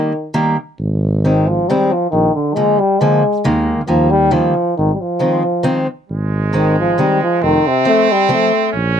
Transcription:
0.00 0.11 D#3 medium
0.00 0.31 D#3 medium
0.00 0.11 G3 soft
0.00 0.12 A#3 medium
0.34 0.56 D#3 medium
0.34 0.56 G3 medium
0.34 0.56 A#3 medium
0.79 1.66 G#1 medium
1.24 1.50 D#3 medium
1.24 1.46 D#3 soft
1.24 1.47 G#3 medium
1.24 1.46 C4 medium
1.48 1.70 F3 medium
1.69 1.91 D#3 medium
1.69 1.93 G3 medium
1.69 1.91 G#3 medium
1.69 1.91 C4 medium
1.92 2.10 F3 medium
2.11 2.28 A#1 medium
2.11 2.34 D#3 medium
2.35 2.56 D3 medium
2.54 2.78 D3 soft
2.54 2.78 F3 soft
2.54 2.80 G#3 medium
2.54 2.78 A#3 medium
2.79 3.01 G3 loud
3.00 3.22 D3 medium
3.00 3.22 F3 medium
3.00 3.44 G#3 medium
3.00 3.22 A#3 medium
3.44 3.74 D#2 medium
3.44 3.80 D#3 medium
3.44 3.80 G#3 medium
3.44 3.80 A#3 medium
3.87 4.46 D#2 medium
3.87 4.09 D#3 medium
3.87 4.12 F3 loud
3.87 4.09 G3 soft
3.87 4.09 A#3 medium
4.10 4.34 G3 loud
4.31 4.53 D#3 medium
4.31 4.76 F3 medium
4.31 4.53 G3 medium
4.31 4.53 A#3 medium
4.77 4.93 G#1 medium
4.77 4.92 D#3 medium
4.94 5.02 G3 medium
5.01 5.90 F3 medium
5.19 5.42 D#3 medium
5.19 5.42 G#3 medium
5.19 5.42 C4 medium
5.63 5.86 D#3 medium
5.63 5.86 G#3 medium
5.63 5.86 C4 medium
6.08 6.96 G#1 medium
6.08 7.43 G#3 medium
6.53 6.75 D#3 medium
6.53 6.76 D#3 medium
6.53 6.75 G#3 soft
6.53 6.75 C4 medium
6.79 7.01 F3 medium
6.98 7.20 D#3 medium
6.98 7.22 G3 medium
6.98 7.20 G#3 medium
6.98 7.20 C4 medium
7.23 7.45 F3 medium
7.41 7.58 F1 medium
7.41 7.69 D#3 medium
7.41 8.72 C4 loud
7.67 7.87 C3 medium
7.85 8.07 F3 medium
7.85 8.07 A3 medium
7.85 8.13 A3 loud
7.85 8.07 C4 medium
8.12 8.31 G3 loud
8.29 8.50 F3 medium
8.29 8.50 A3 medium
8.29 8.51 C4 medium
8.33 8.72 A3 medium
8.72 8.99 A#1 medium
8.72 8.99 C#4 loud

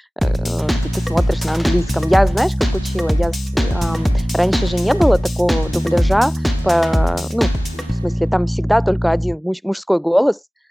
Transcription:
0.21 1.87 A#1 medium
0.21 kick loud
0.21 closed hi-hat medium
0.21 shaker soft
0.35 closed hi-hat soft
0.35 shaker soft
0.45 closed hi-hat medium
0.45 open hi-hat loud
0.45 shaker medium
0.59 snare soft
0.59 closed hi-hat soft
0.59 shaker soft
0.69 kick loud
0.69 snare loud
0.69 closed hi-hat medium
0.69 shaker soft
0.83 snare medium
0.83 closed hi-hat soft
0.93 snare soft
0.93 closed hi-hat medium
0.93 open hi-hat medium
0.93 shaker medium
1.07 cross-stick medium
1.07 closed hi-hat soft
1.07 shaker soft
1.17 kick loud
1.17 closed hi-hat medium
1.17 open hi-hat medium
1.17 shaker soft
1.31 snare soft
1.31 closed hi-hat soft
1.31 shaker soft
1.41 snare medium
1.41 closed hi-hat medium
1.41 open hi-hat medium
1.41 shaker medium
1.48 snare medium
1.48 closed hi-hat medium
1.55 snare medium
1.55 closed hi-hat medium
1.55 closed hi-hat soft
1.55 shaker soft
1.60 snare medium
1.60 closed hi-hat medium
1.65 kick loud
1.65 snare loud
1.65 closed hi-hat medium
1.65 shaker soft
1.79 closed hi-hat soft
1.89 3.79 C2 medium
1.89 closed hi-hat medium
1.89 open hi-hat medium
1.89 shaker medium
2.03 cross-stick medium
2.03 closed hi-hat soft
2.03 shaker soft
2.13 kick loud
2.13 closed hi-hat medium
2.13 shaker soft
2.27 snare soft
2.27 closed hi-hat soft
2.27 shaker soft
2.37 closed hi-hat medium
2.37 open hi-hat loud
2.37 shaker medium
2.51 closed hi-hat soft
2.51 shaker soft
2.61 kick loud
2.61 snare loud
2.61 closed hi-hat medium
2.61 shaker soft
2.75 closed hi-hat soft
2.85 closed hi-hat medium
2.85 open hi-hat medium
2.85 shaker medium
2.99 cross-stick medium
2.99 closed hi-hat soft
2.99 shaker soft
3.09 kick loud
3.09 closed hi-hat medium
3.09 shaker soft
3.23 closed hi-hat soft
3.23 shaker soft
3.33 closed hi-hat medium
3.33 open hi-hat loud
3.33 shaker medium
3.47 closed hi-hat soft
3.47 shaker soft
3.57 kick loud
3.57 snare loud
3.57 closed hi-hat medium
3.57 shaker soft
3.71 kick medium
3.71 closed hi-hat soft
3.81 5.71 A#1 medium
3.81 closed hi-hat medium
3.81 open hi-hat medium
3.81 shaker medium
3.95 cross-stick medium
3.95 snare medium
3.95 closed hi-hat soft
3.95 shaker soft
4.05 kick loud
4.05 closed hi-hat medium
4.05 shaker soft
4.19 closed hi-hat soft
4.19 shaker soft
4.29 closed hi-hat medium
4.29 open hi-hat loud
4.29 shaker medium
4.43 snare soft
4.43 closed hi-hat soft
4.43 shaker soft
4.53 kick loud
4.53 snare loud
4.53 closed hi-hat medium
4.53 shaker soft
4.67 snare medium
4.67 closed hi-hat soft
4.77 closed hi-hat medium
4.77 open hi-hat loud
4.77 shaker medium
4.91 cross-stick medium
4.91 closed hi-hat soft
4.91 shaker soft
5.01 kick loud
5.01 closed hi-hat medium
5.01 open hi-hat medium
5.01 shaker soft
5.15 closed hi-hat soft
5.15 shaker soft
5.25 closed hi-hat medium
5.25 open hi-hat loud
5.25 shaker medium
5.39 closed hi-hat soft
5.39 shaker soft
5.49 kick loud
5.49 snare loud
5.49 closed hi-hat medium
5.49 shaker soft
5.63 closed hi-hat soft
5.73 7.87 D#2 medium
5.73 closed hi-hat medium
5.73 open hi-hat loud
5.73 shaker medium
5.87 cross-stick medium
5.87 closed hi-hat soft
5.87 shaker soft
5.97 kick loud
5.97 closed hi-hat medium
5.97 shaker soft
6.11 snare soft
6.11 closed hi-hat soft
6.11 shaker soft
6.21 closed hi-hat medium
6.21 open hi-hat loud
6.21 shaker medium
6.35 closed hi-hat soft
6.35 shaker soft
6.45 kick loud
6.45 snare loud
6.45 closed hi-hat medium
6.45 shaker soft
6.59 closed hi-hat soft
6.69 snare loud
6.69 closed hi-hat medium
6.69 open hi-hat medium
6.69 shaker medium
6.83 cross-stick medium
6.83 snare loud
6.83 closed hi-hat medium
6.83 closed hi-hat soft
6.83 shaker soft
6.93 kick loud
6.93 closed hi-hat medium
6.93 shaker soft
7.07 closed hi-hat soft
7.07 shaker soft
7.17 closed hi-hat medium
7.17 open hi-hat loud
7.17 shaker medium
7.31 closed hi-hat soft
7.31 shaker soft
7.41 kick loud
7.41 snare loud
7.41 closed hi-hat medium
7.41 shaker soft
7.55 kick medium
7.55 closed hi-hat soft
7.65 closed hi-hat medium
7.65 open hi-hat medium
7.65 shaker medium
7.79 cross-stick medium
7.79 snare medium
7.79 closed hi-hat soft
7.79 shaker soft
7.89 9.29 A#1 loud

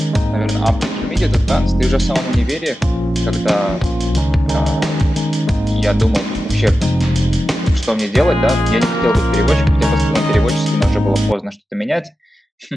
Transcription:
0.00 0.12 D#3 medium
0.00 0.12 G#3 medium
0.00 0.13 C#4 medium
0.00 0.14 D#4 medium
0.13 0.68 G#1 loud
0.13 1.38 G#3 loud
0.13 1.39 A#3 medium
0.13 1.39 C4 medium
0.13 1.39 D#4 loud
0.13 kick loud
0.13 closed hi-hat medium
0.49 closed hi-hat medium
0.66 kick medium
0.66 closed hi-hat soft
0.81 snare loud
0.81 snare medium
0.81 closed hi-hat medium
1.01 muted upright bass stroke soft
1.15 1.42 G#1 loud
1.15 closed hi-hat medium
1.34 kick medium
1.34 closed hi-hat medium
1.47 2.01 F1 loud
1.47 2.41 F3 medium
1.47 2.41 G#3 medium
1.47 2.42 C4 medium
1.47 2.42 D#4 medium
1.47 closed hi-hat loud
1.83 closed hi-hat medium
2.00 closed hi-hat medium
2.16 snare loud
2.16 snare medium
2.16 closed hi-hat medium
2.33 kick medium
2.33 closed hi-hat soft
2.49 closed hi-hat medium
2.66 closed hi-hat medium
2.81 3.35 A#1 loud
2.81 3.75 F3 medium
2.81 3.75 A#3 medium
2.81 3.75 C#4 medium
2.81 3.76 F4 loud
2.81 kick loud
2.81 closed hi-hat medium
3.16 closed hi-hat medium
3.33 closed hi-hat soft
3.48 snare loud
3.48 snare medium
3.48 closed hi-hat medium
3.68 muted upright bass stroke soft
3.81 4.16 A#1 medium
3.81 4.15 F3 medium
3.81 4.15 A#3 medium
3.81 4.16 C#4 medium
3.81 4.16 F4 loud
3.81 kick medium
3.81 closed hi-hat medium
4.00 closed hi-hat medium
4.15 4.68 C#2 loud
4.15 4.46 D#3 medium
4.15 4.47 G#3 medium
4.15 4.47 C#4 medium
4.15 4.48 D#4 loud
4.15 closed hi-hat loud
4.34 kick medium
4.48 5.10 D#3 medium
4.48 5.11 G#3 medium
4.48 5.11 C#4 medium
4.48 5.11 D#4 loud
4.48 closed hi-hat medium
4.66 closed hi-hat medium
4.82 snare loud
4.82 snare medium
4.82 closed hi-hat medium
5.00 kick medium
5.00 closed hi-hat soft
5.15 5.46 D#3 medium
5.15 5.46 G#3 medium
5.15 5.47 C#4 medium
5.15 5.47 D#4 medium
5.15 closed hi-hat medium
5.33 closed hi-hat medium
5.47 6.02 G#1 loud
5.47 6.72 G#3 medium
5.47 6.72 A#3 medium
5.47 6.73 C4 medium
5.47 6.73 D#4 loud
5.47 kick loud
5.47 closed hi-hat medium
5.67 closed hi-hat soft
5.83 closed hi-hat medium
6.00 kick medium
6.00 closed hi-hat soft
6.15 snare loud
6.15 snare medium
6.15 closed hi-hat medium
6.34 muted upright bass stroke soft
6.34 closed hi-hat soft
6.49 6.75 G#1 loud
6.49 closed hi-hat medium
6.67 kick medium
6.67 closed hi-hat medium
6.80 7.35 F1 loud
6.80 7.74 F3 medium
6.80 7.75 G#3 medium
6.80 7.75 C4 medium
6.80 7.75 D#4 medium
6.80 closed hi-hat loud
7.00 snare soft
7.00 closed hi-hat soft
7.16 closed hi-hat medium
7.33 closed hi-hat medium
7.49 snare loud
7.49 snare medium
7.49 closed hi-hat medium
7.66 kick medium
7.66 closed hi-hat soft
7.83 closed hi-hat medium
7.99 closed hi-hat medium
8.14 8.68 A#1 loud
8.14 9.08 F3 medium
8.14 8.79 G#3 loud
8.14 9.08 A#3 medium
8.14 9.09 C#4 medium
8.14 9.09 F4 loud
8.14 8.79 G#4 loud
8.14 kick loud
8.14 closed hi-hat medium
8.14 sleigh bells medium
8.49 closed hi-hat medium
8.49 sleigh bells medium
8.66 closed hi-hat soft
8.81 9.44 A#3 loud
8.81 9.44 A#4 loud
8.81 snare loud
8.81 snare medium
8.81 closed hi-hat medium
8.81 sleigh bells medium
9.01 muted upright bass stroke soft
9.14 9.49 A#1 loud
9.14 9.48 F3 medium
9.14 9.49 A#3 medium
9.14 9.49 C#4 medium
9.14 9.49 F4 loud
9.14 kick medium
9.14 closed hi-hat medium
9.14 sleigh bells medium
9.34 closed hi-hat medium
9.48 10.02 C#2 loud
9.48 9.79 D#3 medium
9.48 9.80 G#3 medium
9.48 9.63 C#4 medium
9.48 9.80 C#4 medium
9.48 9.81 D#4 loud
9.48 9.63 C#5 medium
9.48 closed hi-hat loud
9.48 sleigh bells soft
9.67 kick loud
9.81 10.43 D#3 loud
9.81 10.44 G#3 medium
9.81 10.44 C#4 loud
9.81 10.09 C#4 medium
9.81 10.44 D#4 loud
9.81 10.09 C#5 medium
9.81 closed hi-hat medium
9.81 sleigh bells medium
10.00 closed hi-hat medium
10.15 10.42 D#4 loud
10.15 10.42 D#5 loud
10.15 snare loud
10.15 closed hi-hat medium
10.15 sleigh bells medium
10.33 kick medium
10.33 closed hi-hat soft
10.48 10.79 D#3 medium
10.48 10.79 G#3 medium
10.48 10.80 C#4 medium
10.48 10.80 D#4 medium
10.48 closed hi-hat medium
10.48 sleigh bells medium
10.66 closed hi-hat medium
10.81 11.32 G#1 loud
10.81 11.32 G#3 loud
10.81 11.32 A#3 medium
10.81 11.32 C4 medium
10.81 11.32 D#4 loud
10.81 kick loud
10.81 closed hi-hat medium
10.81 sleigh bells medium
11.15 closed hi-hat medium
11.15 sleigh bells medium

